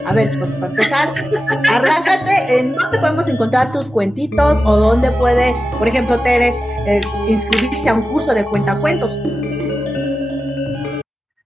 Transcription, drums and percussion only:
0.10 kendang high, kendang low
0.46 kendang slap, kendang high
0.80 kendang slap
1.16 kendang slap, kendang low
1.68 kendang slap
1.85 kendang slap
2.21 kendang slap, kendang high, kendang low
2.39 kendang slap
2.57 kendang slap
2.74 kendang slap
2.92 kendang low
4.50 kendang slap
4.67 kendang slap
5.02 kendang slap
5.19 kendang slap
5.37 kendang slap, kendang high
5.72 kendang high, kendang low
6.07 kendang slap, kendang high
6.43 kendang slap
6.78 kendang slap, kendang low
7.31 kendang slap
7.49 kendang slap
7.83 kendang slap, kendang high, kendang low
8.01 kendang slap
8.19 kendang slap
8.54 kendang low
8.90 kendang slap
9.25 kendang slap, kendang high
9.60 kendang slap, kendang high
10.13 kendang slap
10.31 kendang slap
10.67 kendang slap, kendang low
10.85 kendang slap

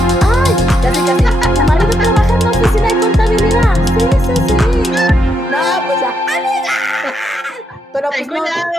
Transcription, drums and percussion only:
0.09 closed hi-hat, tambourine
0.21 kick, closed hi-hat, tambourine
0.34 closed hi-hat, tambourine
0.45 closed hi-hat, tambourine, low conga
0.58 closed hi-hat, tambourine
0.70 kick, clap, closed hi-hat, tambourine
0.82 closed hi-hat, tambourine
0.94 closed hi-hat, tambourine
1.06 closed hi-hat, tambourine
1.19 kick, closed hi-hat
1.31 closed hi-hat
1.43 closed hi-hat
1.56 closed hi-hat
1.68 kick, closed hi-hat
1.80 closed hi-hat, low conga
1.92 closed hi-hat
2.04 closed hi-hat
2.17 kick, closed hi-hat
2.29 closed hi-hat
2.41 closed hi-hat
2.53 closed hi-hat
2.65 kick, clap, closed hi-hat
2.78 closed hi-hat
2.90 closed hi-hat
3.02 closed hi-hat
3.14 kick, closed hi-hat
3.27 closed hi-hat
3.38 closed hi-hat
3.51 closed hi-hat
3.63 kick, closed hi-hat
3.75 closed hi-hat, low conga
3.87 closed hi-hat
4.00 closed hi-hat
4.12 kick, closed hi-hat
4.24 closed hi-hat
4.36 closed hi-hat, low conga
4.48 closed hi-hat
4.60 kick, clap, closed hi-hat
4.73 closed hi-hat
4.85 closed hi-hat
4.97 closed hi-hat
5.09 kick

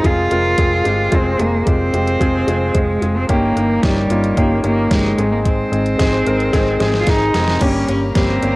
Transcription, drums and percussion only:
0.04 kick, closed hi-hat
0.31 closed hi-hat
0.58 kick, closed hi-hat
0.85 closed hi-hat
1.12 kick, closed hi-hat
1.39 closed hi-hat
1.67 kick, closed hi-hat
1.94 closed hi-hat
2.07 closed hi-hat
2.21 kick, closed hi-hat
2.48 closed hi-hat
2.75 kick, closed hi-hat
3.02 closed hi-hat
3.29 kick, closed hi-hat
3.57 closed hi-hat
3.83 kick, snare, closed hi-hat
4.10 closed hi-hat
4.24 closed hi-hat
4.37 kick, closed hi-hat
4.64 closed hi-hat
4.91 kick, snare, closed hi-hat
5.18 closed hi-hat
5.45 kick, closed hi-hat
5.73 closed hi-hat
5.86 closed hi-hat
5.99 kick, snare, closed hi-hat
6.27 closed hi-hat
6.40 closed hi-hat
6.53 kick, snare, closed hi-hat
6.80 snare, closed hi-hat
6.94 snare
7.07 kick, snare, closed hi-hat
7.34 snare, closed hi-hat
7.48 snare
7.61 kick, closed hi-hat, crash
7.89 closed hi-hat
8.15 kick, snare, closed hi-hat
8.43 closed hi-hat

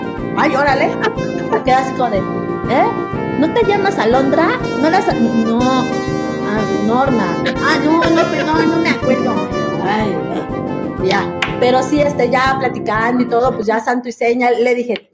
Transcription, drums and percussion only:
0.02 snare
0.18 concert bass drum, snare
0.51 snare
0.68 concert bass drum, snare
0.84 snare
1.00 snare
1.17 concert bass drum, snare, crash
1.66 concert bass drum, snare
1.99 snare
2.15 concert bass drum, snare
2.48 snare
2.64 concert bass drum, snare
2.80 snare
2.97 snare
3.13 concert bass drum, snare
3.62 concert bass drum, snare
3.95 snare
4.11 concert bass drum, snare
4.60 concert bass drum, snare
5.10 concert bass drum, snare, crash
5.59 concert bass drum, snare
5.92 snare
6.08 concert bass drum, snare
6.41 snare
6.57 concert bass drum, snare
6.73 snare
6.90 snare
7.06 concert bass drum, snare
7.55 concert bass drum, snare
7.88 snare
8.04 concert bass drum, snare
8.37 snare
8.53 concert bass drum, snare
8.70 snare
8.86 snare
9.02 concert bass drum, snare, crash
9.51 concert bass drum, snare
9.84 snare
10.00 concert bass drum, snare
10.33 snare
10.49 concert bass drum, snare
10.66 snare
10.82 snare
10.98 concert bass drum, snare
11.48 concert bass drum, snare
11.80 snare
11.97 concert bass drum, snare
12.46 concert bass drum, snare
12.95 concert bass drum
13.28 snare
13.44 concert bass drum

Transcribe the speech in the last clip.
ay, órale, se queda así como de, ¿eh? ¿No te llamas Alondra? ¿No eras, no, ah, Norma? Ah, no, no, perdón, no me acuerdo. Yo, ay, ya, pero sí, este, ya platicando y todo, pues ya santo y seña, le dije,